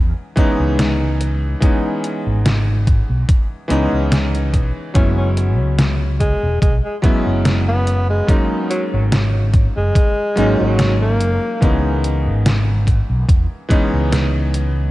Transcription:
Already playing: fretless electric bass E2, electric grand piano E3 G#3 B3 C#4 D#4
0.36 electric grand piano E3 G#3 B3 C#4 D#4, kick, closed hi-hat
0.59 fretless electric bass C#2
0.79 snare, closed hi-hat
1.21 closed hi-hat
1.60 electric grand piano E3 G#3 B3 C#4 D#4, kick, closed hi-hat
2.04 closed hi-hat
2.26 fretless electric bass G#1
2.46 snare, closed hi-hat
2.87 kick, closed hi-hat
3.09 fretless electric bass B1
3.29 kick, closed hi-hat
3.68 fretless electric bass C#2, electric grand piano E3 G#3 B3 C#4 D#4, closed hi-hat
3.92 fretless electric bass C#2
4.12 snare, closed hi-hat
4.35 closed hi-hat
4.54 fretless electric bass B1, kick, closed hi-hat
4.94 fretless electric bass F#1, electric grand piano F#3 G#3 B3 C#4 E4, alto saxophone C#4, kick, closed hi-hat
5.17 alto saxophone C#4
5.37 closed hi-hat
5.59 fretless electric bass C#2
5.79 snare, closed hi-hat
6.20 alto saxophone G#3, kick, closed hi-hat
6.43 fretless electric bass E1
6.61 fretless electric bass B1, alto saxophone G#3, kick, closed hi-hat
6.84 alto saxophone G#3
7.02 electric grand piano F#3 G#3 B3 C#4 E4, kick, closed hi-hat
7.26 fretless electric bass F#1
7.45 snare, closed hi-hat
7.68 alto saxophone B3
7.87 closed hi-hat
8.10 alto saxophone G#3
8.27 electric grand piano F#3 G#3 A#3 C#4 D#4, kick, closed hi-hat
8.70 alto saxophone F#3, closed hi-hat
8.93 fretless electric bass G#1, alto saxophone F#3
9.12 snare, closed hi-hat
9.54 kick, closed hi-hat
9.77 fretless electric bass F#1, alto saxophone G#3
9.95 kick, closed hi-hat
10.35 fretless electric bass G#1, electric grand piano F#3 G#3 A#3 C#4 D#4, closed hi-hat
10.60 fretless electric bass G#1, alto saxophone F#3
10.79 snare, closed hi-hat
11.02 alto saxophone A#3
11.21 fretless electric bass F#1, closed hi-hat
11.61 fretless electric bass C#2, electric grand piano E3 G#3 B3 C#4 D#4, kick, closed hi-hat
12.04 closed hi-hat
12.26 fretless electric bass G#1
12.46 snare, closed hi-hat
12.87 kick, closed hi-hat
13.09 fretless electric bass B1
13.29 fretless electric bass E2, kick, closed hi-hat
13.69 electric grand piano E3 G#3 B3 C#4 D#4, kick, closed hi-hat
13.93 fretless electric bass C#2
14.12 snare, closed hi-hat
14.54 closed hi-hat

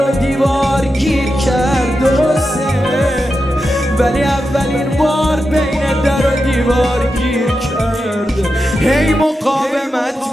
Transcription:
Already playing: analog synth pad C#3 G4 D#5, nylon-string guitar A#3 C#4 G4 C5, clean electric guitar F5
0.13 upright bass F1, high conga, shaker
0.32 shaker
0.45 kick, shaker
0.62 upright bass C2, snare, claves, shaker
0.77 analog synth pad D#3 G#3 F4, high conga, shaker
0.95 claves, shaker
1.06 upright bass C2, nylon-string guitar G#3 D#4 F4, kick, shaker
1.13 nylon-string guitar C5
1.27 claves
1.42 shaker
1.59 upright bass C2, shaker
1.73 clean electric guitar F4, kick, snare, shaker
1.91 shaker
2.03 upright bass C2, nylon-string guitar G#3 D#4, clean electric guitar G4, shaker
2.07 nylon-string guitar F4 C5
2.23 shaker
2.36 clean electric guitar G#4, kick, shaker
2.54 high conga
2.68 upright bass G1, claves, shaker
2.85 clean electric guitar C5, shaker
3.01 kick, shaker
3.17 upright bass C2, snare, claves, shaker
3.31 clean electric guitar D#5, high conga, shaker
3.51 shaker
3.63 upright bass C#2, analog synth pad C3 G3 D#4, nylon-string guitar G3 D#4, clean electric guitar C#5, kick, shaker
3.67 nylon-string guitar F4 C#5
3.83 claves, shaker
3.97 shaker
4.14 upright bass C#2, shaker
4.28 kick, snare, shaker
4.46 shaker
4.58 upright bass C#2, nylon-string guitar G3 D#4, high conga, shaker
4.62 nylon-string guitar F4 C#5
4.78 shaker
4.92 kick, shaker
5.10 shaker
5.23 upright bass C#2, high conga, shaker
5.41 shaker
5.54 nylon-string guitar G3 D#4 F4 C#5, shaker
5.72 upright bass C#2, nylon-string guitar G3 D#4 F4 C5, snare, claves, shaker
5.88 clean electric guitar A#4, high conga, shaker
6.05 claves, shaker
6.17 upright bass C2, nylon-string guitar A#3 D#4, kick, shaker
6.21 nylon-string guitar G4 C5, clean electric guitar C5
6.37 claves
6.53 shaker
6.69 upright bass C2, shaker
6.84 clean electric guitar C#5, snare, shaker
7.01 shaker
7.12 upright bass C2, nylon-string guitar A#3 D#4, shaker
7.17 nylon-string guitar G4 C5, clean electric guitar C5
7.33 shaker
7.48 clean electric guitar D#5, kick, shaker
7.64 high conga, low conga
7.79 upright bass G1, kick, claves, shaker
7.97 shaker
8.12 shaker
8.29 upright bass C2, snare, claves, shaker
8.43 clean electric guitar C5, high conga, shaker
8.61 shaker
8.72 upright bass G#1, nylon-string guitar G#3 D#4 G5, clean electric guitar A#4, kick, shaker
8.78 nylon-string guitar C5
8.93 claves
9.08 clean electric guitar G#4, shaker

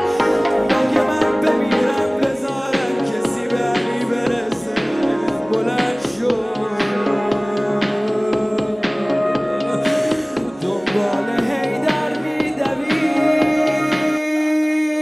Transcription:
Already playing: analog synth pad F#3 C#4 G#4 A#4, synth keys C#4 F#4 G#4 A#4
0.20 fm bass G#1, analog synth pad G#3 A#3 C4, synth keys C4 D#4 G#4 A#4, kick, closed hi-hat
0.32 fm bass G#1
0.45 synth keys C4 D#4 G#4 A#4, closed hi-hat, cowbell
0.58 fm bass G#1
0.70 fm bass G#1, synth keys C4 D#4 G#4 C5, snare, closed hi-hat
0.83 mid tom
0.96 fm bass G#1, synth keys C4 D#4 G#4 C5, kick, closed hi-hat, cowbell
1.08 mid tom
1.21 synth keys C4 D#4 G#4 A#4, kick, closed hi-hat
1.34 fm bass G#1
1.47 synth keys C4 D#4 G#4 A#4, closed hi-hat
1.59 fm bass G#2
1.72 fm bass G#1, synth keys C4 D#4 G#4 A#4, snare, closed hi-hat
1.97 fm bass G#1, synth keys C4 D#4 G#4 A#4, closed hi-hat, mid tom
2.23 fm bass C#2, analog synth pad C#3 C#4 F#4 A#4, kick, closed hi-hat
2.48 fm bass C#2, closed hi-hat
2.74 fm bass C#2, snare, closed hi-hat
2.99 fm bass C#3, closed hi-hat
3.25 fm bass C#2, kick, closed hi-hat
3.50 fm bass C#2, closed hi-hat
3.63 fm bass C#2
3.76 fm bass C#2, snare, closed hi-hat
4.01 fm bass C2, closed hi-hat
4.26 fm bass C#2, analog synth pad D#4 F4, kick, closed hi-hat
4.52 fm bass C#2, kick, closed hi-hat
4.77 fm bass C#2, snare, closed hi-hat
5.03 fm bass C#3, closed hi-hat
5.28 fm bass C#2, kick, closed hi-hat
5.53 fm bass C#2, closed hi-hat
5.66 fm bass C#2
5.79 fm bass C#2, snare, closed hi-hat
6.04 fm bass C#2, analog synth pad A3 F#4 G#4, kick, closed hi-hat
6.30 kick, closed hi-hat
6.55 fm bass C#2, closed hi-hat
6.81 fm bass C#2, snare, closed hi-hat
7.06 fm bass C#3, closed hi-hat
7.31 fm bass C#2, kick, closed hi-hat
7.57 fm bass C#2, closed hi-hat
7.70 fm bass C#2
7.82 fm bass C#2, snare, closed hi-hat
8.08 fm bass C2, closed hi-hat
8.33 fm bass C#2, analog synth pad C#3 C#4 F4 D#5, kick, closed hi-hat
8.58 fm bass C#2, kick, closed hi-hat
8.84 fm bass C#2, snare, closed hi-hat
9.10 fm bass C#3, closed hi-hat
9.35 fm bass C#2, kick, closed hi-hat
9.60 fm bass C#2, closed hi-hat
9.73 fm bass C#2
9.86 fm bass C#2, snare, closed hi-hat
9.98 mid tom
10.11 fm bass C2, kick, closed hi-hat, mid tom
10.37 fm bass C#2, analog synth pad A#4 F#5, kick, closed hi-hat
10.62 fm bass C#2, closed hi-hat
10.88 fm bass C#2, snare, closed hi-hat
11.13 fm bass C#3, closed hi-hat
11.38 fm bass C#2, kick, closed hi-hat
11.64 fm bass C#2, closed hi-hat
11.77 fm bass C#2
11.89 fm bass C#2, snare, closed hi-hat
12.15 fm bass C2, closed hi-hat
12.40 fm bass C#2, analog synth pad C#4 D#5 F5, kick, closed hi-hat
12.65 fm bass C#2, kick, closed hi-hat
12.91 fm bass C#2, snare, closed hi-hat
13.16 fm bass C#3, closed hi-hat
13.42 fm bass C#2, kick, closed hi-hat
13.67 fm bass C#2, closed hi-hat
13.80 fm bass C#2
13.92 fm bass C#2, snare, closed hi-hat

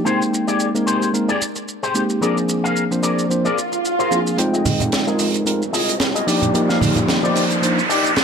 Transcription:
0.05 tine electric piano G#3 A#3 C4 D#4 G5, clean electric guitar G4 G#4 C5, shaker
0.22 shaker
0.32 muted clean electric guitar stroke, shaker
0.47 clean electric guitar G4 G#4 D5, shaker
0.60 shaker
0.74 tine electric piano G#3 A#3 C4 D#4 A#4, shaker
0.86 clean electric guitar G4 G#4 C5, shaker
1.02 shaker
1.13 tine electric piano G#3 A#3 C4 D#4 A#4, shaker
1.28 clean electric guitar G4 G#4 D5, shaker
1.42 shaker
1.55 muted clean electric guitar stroke, shaker
1.68 shaker
1.83 clean electric guitar G4 G#4 C5, shaker
1.94 tine electric piano G#3 A#3 C4 D#4 G4, shaker
2.10 shaker
2.21 tine electric piano F3 A#3 C4 D4 G#4, clean electric guitar G#4 A#4 D5, shaker
2.38 shaker
2.49 muted clean electric guitar stroke, shaker
2.64 clean electric guitar G#4 A#4 F5, shaker
2.76 shaker
2.91 tine electric piano F3 A#3 C4 D4 C5, shaker
3.03 clean electric guitar G#4 A#4 D5, shaker
3.19 shaker
3.29 tine electric piano F3 A#3 C4 D4 C5, swell, shaker
3.45 clean electric guitar G#4 A#4 D5, shaker
3.58 shaker
3.72 muted clean electric guitar stroke, shaker
3.85 shaker
3.99 clean electric guitar G#4 A#4 C5, shaker
4.11 tine electric piano F3 A#3 C4 D4 G#4, shaker
4.27 shaker
4.37 analog synth bass F1, tine electric piano G#3 C4 D#4 F4 G5, closed hi-hat, riser, shaker
4.53 clean electric guitar F4 G#4 D#5, shaker
4.65 open hi-hat, high conga, low conga, shaker
4.80 analog synth bass F1, closed hi-hat, low conga, shaker
4.92 snare, closed hi-hat, shaker
5.07 tine electric piano G#3 C4 D#4 F4 A#4, clean electric guitar F4 G#4 D#5, shaker
5.19 analog synth bass F1, open hi-hat, shaker
5.34 closed hi-hat, shaker
5.46 tine electric piano G#3 C4 D#4 F4 A#4, muted clean electric guitar stroke, closed hi-hat, shaker
5.62 shaker
5.73 analog synth bass C2, clean electric guitar F4 G#4 D#5, open hi-hat, shaker
5.89 closed hi-hat, shaker
6.00 snare, closed hi-hat, shaker
6.15 clean electric guitar F4 G#4 D#5, closed hi-hat, shaker
6.27 tine electric piano F3 A#3 D4 D#4 G4, clean electric guitar D#4 G4 D5, open hi-hat, shaker
6.42 closed hi-hat, low conga, shaker
6.53 analog synth bass D#1, tine electric piano F3 A#3 D#4 G4 D5, closed hi-hat, shaker
6.69 clean electric guitar D#4 G4 F5, snare, shaker
6.81 open hi-hat, high conga, low conga, shaker
6.96 analog synth bass D#1, closed hi-hat, low conga, shaker
7.09 snare, closed hi-hat, shaker
7.23 tine electric piano F3 A#3 D#4 C5 D5, clean electric guitar D#4 G4 D5, shaker
7.36 analog synth bass D#1, open hi-hat, shaker
7.50 closed hi-hat, shaker
7.62 tine electric piano F3 A#3 D4 D#4 C5, muted clean electric guitar stroke, closed hi-hat, shaker
7.79 shaker
7.89 analog synth bass A#1, clean electric guitar D#4 G4 D5, open hi-hat, shaker
8.04 closed hi-hat, shaker
8.16 snare, closed hi-hat, shaker

